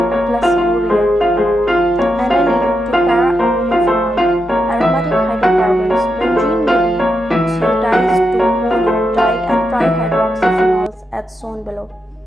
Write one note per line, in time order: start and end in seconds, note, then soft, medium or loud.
0.11 0.37 A#3 medium
0.11 0.37 A#4 medium
0.11 0.37 C#5 medium
0.42 0.55 F3 medium
0.42 0.55 F4 loud
0.42 0.56 F5 medium
0.57 0.83 F3 medium
0.57 0.84 F4 medium
0.57 0.84 F5 medium
0.90 1.15 G#3 medium
0.90 1.15 G#4 medium
0.90 1.15 C5 medium
1.20 1.33 F3 medium
1.20 1.34 F4 medium
1.20 1.34 F5 medium
1.37 1.62 G#3 medium
1.37 1.62 G#4 medium
1.37 1.62 C5 medium
1.67 1.93 F3 medium
1.67 1.93 F4 medium
1.67 1.93 F5 medium
1.98 2.24 A#3 medium
1.98 2.24 A#4 medium
1.98 2.25 C#5 medium
2.30 2.43 F3 medium
2.30 2.43 F4 medium
2.30 2.43 F5 medium
2.46 2.59 A#3 medium
2.46 2.59 A#4 medium
2.46 2.59 C#5 medium
2.61 2.87 A#3 medium
2.61 2.87 A#4 medium
2.61 2.88 C#5 medium
2.93 3.06 F3 medium
2.93 3.06 F4 medium
2.93 3.06 F5 medium
3.08 3.34 F3 medium
3.08 3.34 F4 medium
3.08 3.34 F5 medium
3.39 3.65 A#3 medium
3.39 3.65 A#4 medium
3.39 3.65 C5 medium
3.71 3.84 F3 medium
3.71 3.84 F4 medium
3.71 3.84 F5 medium
3.87 4.12 A3 medium
3.87 4.12 A4 medium
3.87 4.13 C5 medium
4.17 4.30 F3 loud
4.17 4.30 F4 loud
4.17 4.31 F5 medium
4.48 4.74 A#3 medium
4.48 4.75 A#4 medium
4.48 4.75 C#5 medium
4.80 5.06 E3 medium
4.80 5.06 E4 medium
4.80 5.06 E5 medium
5.11 5.37 A3 medium
5.11 5.37 A4 medium
5.11 5.37 C#5 medium
5.43 5.56 F#3 medium
5.43 5.56 F#4 medium
5.43 5.56 F#5 medium
5.58 5.84 F#3 medium
5.58 5.84 F#4 medium
5.58 5.84 F#5 medium
5.90 6.15 A#3 medium
5.90 6.15 A#4 medium
5.90 6.16 C#5 medium
6.21 6.34 F3 medium
6.21 6.34 F4 medium
6.21 6.34 F5 medium
6.36 6.62 A3 medium
6.36 6.62 A4 medium
6.36 6.62 C5 medium
6.67 6.93 F3 loud
6.67 6.93 F4 loud
6.67 6.93 F5 medium
6.99 7.24 A#3 medium
6.99 7.25 A#4 medium
6.99 7.25 C#5 medium
7.30 7.56 E3 loud
7.30 7.56 E4 medium
7.30 7.56 E5 medium
7.61 7.87 A3 medium
7.61 7.87 A4 medium
7.61 7.87 C#5 medium
7.92 8.05 F#3 loud
7.92 8.05 F#4 loud
7.92 8.06 F#5 medium
8.08 8.34 F#3 medium
8.08 8.34 F#4 medium
8.08 8.34 F#5 medium
8.39 8.65 A#3 medium
8.39 8.65 A#4 medium
8.39 8.65 C#5 medium
8.71 8.83 F3 medium
8.71 8.83 F4 medium
8.71 8.83 F5 medium
8.86 9.12 A3 medium
8.86 9.12 A4 medium
8.86 9.12 C5 medium
9.17 9.43 F3 medium
9.17 9.43 F4 loud
9.17 9.43 F5 medium
9.49 9.74 A#3 medium
9.49 9.74 A#4 medium
9.49 9.74 C#5 medium
9.80 10.05 E3 loud
9.80 10.06 E4 medium
9.80 10.06 E5 medium
10.11 10.37 A3 medium
10.11 10.37 A4 medium
10.11 10.37 C#5 medium
10.42 10.55 F#3 medium
10.42 10.55 F#4 medium
10.42 10.55 F#5 medium
10.58 10.83 F#3 medium
10.58 10.83 F#4 medium
10.58 10.83 F#5 medium